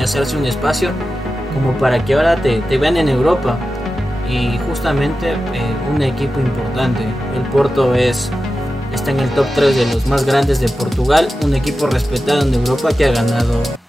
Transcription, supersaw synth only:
0.00 1.96 D#3 medium
0.00 1.96 G#3 medium
0.00 1.96 B3 medium
0.00 9.89 F#4 medium
2.00 9.89 C#3 medium
2.00 9.89 F#3 medium
2.00 9.89 A#3 medium
9.93 13.76 D#3 medium
9.93 13.76 G#3 medium
9.93 13.76 B3 medium
9.93 13.76 F#4 medium

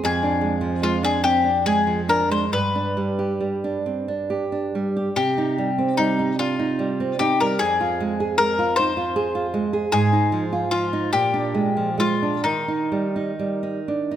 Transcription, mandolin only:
0.05 0.80 G#4 medium
0.83 1.03 F4 medium
1.04 1.23 G#4 medium
1.24 1.63 G4 medium
1.66 2.06 G#4 medium
2.09 2.29 A#4 medium
2.32 2.52 C5 medium
2.53 3.82 B4 medium
5.16 5.93 G4 medium
5.97 6.35 D#4 medium
6.39 7.16 F4 medium
7.19 7.38 G4 medium
7.40 7.59 A#4 medium
7.59 8.34 G#4 medium
8.38 8.74 A#4 medium
8.76 9.87 C5 medium
9.92 10.68 G#4 medium
10.71 11.10 F4 medium
11.13 11.94 G4 medium
12.00 12.42 F4 medium
12.44 14.16 D#4 medium

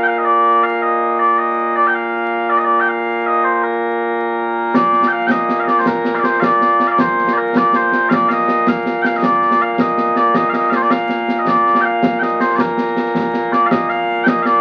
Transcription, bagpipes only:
0.00 14.60 A#2 medium
0.00 14.60 A#3 medium
0.00 0.07 G5 medium
0.07 0.18 F5 medium
0.18 0.25 D#5 medium
0.25 0.63 D5 loud
0.63 0.82 F5 loud
0.82 1.20 D#5 medium
1.20 1.38 D5 medium
1.38 1.76 D#5 loud
1.76 1.87 D5 medium
1.87 1.94 G5 medium
1.94 2.50 F5 medium
2.50 2.58 D5 medium
2.58 2.65 D#5 medium
2.65 2.80 D5 medium
2.80 2.89 G5 medium
2.89 3.26 F5 loud
3.26 3.44 D#5 medium
3.44 3.54 C5 medium
3.54 3.63 C5 medium
3.63 4.75 A#4 medium
4.75 5.07 D5 loud
5.07 5.12 G5 medium
5.12 5.27 F5 loud
5.27 5.60 D#5 loud
5.27 5.31 G5 loud
5.60 5.64 F5 medium
5.64 5.68 D#5 medium
5.68 5.79 D5 medium
5.79 5.87 C5 medium
5.87 6.15 A#4 loud
6.15 6.19 F5 medium
6.19 6.24 D5 medium
6.24 6.40 C5 medium
6.40 6.87 D5 loud
6.40 6.44 F5 loud
6.87 6.92 F5 medium
6.92 7.00 D5 medium
7.00 7.33 C5 loud
7.33 7.37 D5 medium
7.37 7.57 A#4 medium
7.57 7.76 D5 loud
7.76 8.09 C5 loud
8.09 8.13 F5 loud
8.13 8.29 D5 loud
8.29 8.68 D#5 loud
8.29 8.32 F5 loud
8.68 9.02 F5 medium
9.02 9.16 F5 medium
9.02 9.06 G5 medium
9.16 9.24 D#5 medium
9.24 9.62 D5 loud
9.62 9.72 F5 loud
9.72 9.80 F5 medium
9.80 10.17 D#5 loud
10.17 10.35 D5 medium
10.35 10.49 D#5 loud
10.49 10.54 F5 medium
10.54 10.70 D#5 medium
10.70 10.76 D5 medium
10.70 10.73 F5 medium
10.76 10.82 C5 medium
10.82 10.91 D5 medium
10.91 11.39 F5 loud
11.39 11.48 D#5 medium
11.48 11.81 D5 loud
11.81 11.85 G5 loud
11.85 12.19 F5 loud
12.19 12.41 D#5 medium
12.19 12.23 G5 medium
12.41 12.56 C5 medium
12.56 12.60 D5 medium
12.60 13.52 A#4 medium
13.52 13.66 D5 medium
13.66 13.71 F5 medium
13.71 13.89 D#5 loud
13.89 14.24 F5 loud
14.24 14.28 G5 loud
14.28 14.42 D#5 loud
14.42 14.60 D5 loud
14.42 14.46 F5 loud

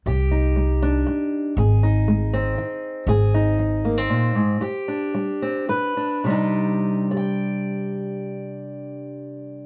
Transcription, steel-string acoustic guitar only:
0.06 0.51 C3 medium
0.06 1.58 G4 medium
0.31 1.83 D#4 soft
0.56 1.01 G3 soft
0.82 1.54 D4 medium
1.06 1.52 G2 medium
1.58 2.03 G#2 medium
1.58 3.05 G#4 soft
1.83 3.05 D#4 soft
2.08 2.53 G#3 medium
2.33 3.84 C4 medium
2.58 3.03 D#3 medium
3.08 3.53 G#2 medium
3.08 4.58 G#4 medium
3.34 4.59 D#4 medium
3.59 4.04 F3 medium
3.85 3.98 A#3 soft
3.98 4.62 C4 soft
4.09 4.35 A#2 medium
4.35 4.61 G#2 medium
4.61 5.09 G2 medium
4.61 5.69 G4 medium
4.88 5.96 D4 soft
5.14 5.63 G3 medium
5.42 5.66 C4 soft
5.69 6.19 G2 medium
5.69 6.22 B4 medium
5.97 6.27 D4 soft
6.24 9.65 C3 soft
6.24 9.65 G3 medium
6.28 9.65 D4 soft
6.28 7.11 D#4 soft
6.28 7.16 G4 soft
7.11 9.65 D5 medium
7.17 9.65 G5 medium

